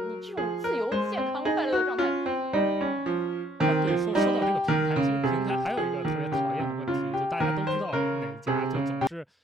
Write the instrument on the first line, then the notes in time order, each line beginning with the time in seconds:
grand piano
Already playing: F#3 A#4
0.37 F3 G#4
0.64 A#4
0.91 G#3 C5
1.18 C4
1.45 D#4 G#4
1.73 F#4
1.98 C#4 F4
2.26 C4
2.53 G3 D#4
2.81 C#4
3.06 F3
3.60 D#3 C4
3.87 F3
4.15 G3 D#4
4.42 G4
4.68 D#3 A#4
4.96 C#3
5.24 C3 G#4
5.50 G4
5.77 F3 G#4
6.05 D#3
6.32 C#3 G4
6.59 C3
6.87 C#3 F4
7.14 G4
7.40 D#3 A#4
7.67 C5
7.93 C#3 A#4
8.47 C3 G#4
8.75 C#3
9.01 C#3 G4